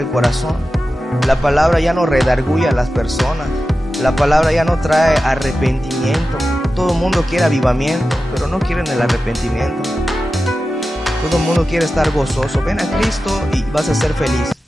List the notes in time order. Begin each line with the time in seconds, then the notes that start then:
Already playing: A3 C4 D#4 F#4 A4 B4 D#5
0.00 D#3 A3 C4 F#4
0.12 B2 A3 C4 F#4
0.24 D#3 A3 C4 F#4, kick, clap
0.49 D#2 D#3 A3 C4 F#4, kick
0.62 A3 C4 F#4
0.74 A1 F#4, kick
0.86 B1 A3 C4 F#4
0.98 D#3 A3 C4 D#4 F#4 B4
1.12 B2
1.23 D#3 A3 C4 F#4, kick, clap
1.35 A3 C4 F#4
1.47 D1 A3 C4 F#4 D5
1.61 C2
1.72 D2 A3 C4 D4 E4 F#4, kick
1.96 A3 C4 F#4
2.09 D1 C4 F#4
2.21 A3 C4 F#4 A4, kick, clap
2.46 F#2 A3 C4 F#4
2.58 C4 F#4 B4
2.71 D1 B4, kick
2.83 C4 F#4
2.95 D2 A3 C4 D4 F#4, kick
3.08 C2
3.20 A3 C4 F#4, kick, clap
3.32 C4 F#4
3.44 D1 A3 C4 F#4
3.68 E2 E3 G3 B3 D4 G4 E5 F#5, kick
3.93 E3 B3 D4 G4, open hi-hat
4.06 E1 B3 D4 G4
4.18 E3 D4 G4, kick, clap
4.43 A2 E3 B3 D4 G4, kick, open hi-hat
4.55 B3 D4 G4
4.68 D2 G4, kick
4.80 E2 B3 D4 G4
4.91 E3 G3 B3 D4 E4 G4 F#5, open hi-hat
5.05 E1 E4
5.16 E3 D4 E4 G4, kick, clap
5.29 B3 D4 G4
5.41 E1 E3 B3 D4 G4, open hi-hat
5.54 D2 B3 D4 G4
5.65 A1 E3 A3 B3 C#4 G4 B4 G5, kick
5.90 E3 B3 C#4 G4, open hi-hat
6.03 A2 B3 C#4 G4
6.14 E3 B3 C#4 G4, kick, clap
6.28 C#4
6.39 C#2 E3 B3 C#4 G4, open hi-hat
6.52 B3 C#4 G4
6.64 A2, kick
6.77 B3 C#4 G4
6.88 A1 E3 A3 B3 C#4 E4 G4, kick, open hi-hat
7.02 G1
7.13 E3 B3 C#4 G4, kick, clap
7.25 B3 C#4 G4
7.37 A2 E3 B3 C#4 G4, open hi-hat
7.50 B3 C#4 G4
7.62 B1 D#3 A3 C4 D#4 F#4 A4 D#5, kick
7.87 D#3 A3 C4 F#4, open hi-hat
7.99 B2 A3 C4 F#4
8.11 D#3 A3 C4 F#4, kick, clap
8.36 D#2 D#3 A3 C4 F#4, kick, open hi-hat
8.49 A3 C4 F#4
8.61 A1 F#4, kick
8.73 B1 A3 C4 F#4
8.85 D#3 A3 C4 D#4 F#4 B4, open hi-hat
8.99 B2
9.10 D#3 A3 C4 F#4, kick, clap
9.22 A3 C4 F#4
9.34 D1 A3 C4 F#4 D5, open hi-hat
9.48 C2
9.59 D2 A3 C4 D4 E4 F#4
9.83 A3 C4 F#4, open hi-hat
9.96 D1 C4 F#4
10.08 A3 C4 F#4 A4, clap
10.33 F#2 A3 C4 F#4, open hi-hat
10.45 C4 F#4 B4, open hi-hat
10.58 B4, reverse cymbal
10.70 C4 F#4
10.82 A3 C4 F#4, open hi-hat
10.95 A1
11.07 A1 A3 C4 F#4, clap
11.19 C4 F#4
11.31 C2 A3 C4 D4 E4 F#4, open hi-hat
11.56 E2 G3 B3 D4 G4 E5 F#5, kick
11.80 B3 D4 G4, open hi-hat
11.93 E1 D4 G4
12.05 B3 D4 G4, kick, clap
12.29 A2 B3 D4 G4, kick, open hi-hat
12.42 D4 G4, finger snap
12.54 D2 G4, kick
12.66 E2 D4 G4
12.78 G3 B3 D4 E4 G4 F#5, open hi-hat
12.92 E1 E4
13.03 B3 D4 E4 G4, kick, clap
13.16 D4 G4
13.27 E1 B3 D4 G4, open hi-hat
13.41 D2
13.52 A1 E3 A3 B3 C#4 E4 G4 B4 G5, kick
13.77 E3 B3 C#4 G4, open hi-hat
13.89 A2 B3 C#4 G4
14.01 E3 B3 C#4 G4, kick, clap
14.15 C#4
14.26 C#2 E3 B3 C#4 G4, open hi-hat
14.39 B3 C#4 G4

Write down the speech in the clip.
el corazón. La palabra ya no redarguye a las personas. La palabra ya no trae arrepentimiento. Todo el mundo quiere avivamiento, pero no quieren el arrepentimiento. Todo el mundo quiere estar gozoso. Ven a Cristo y vas a ser feliz.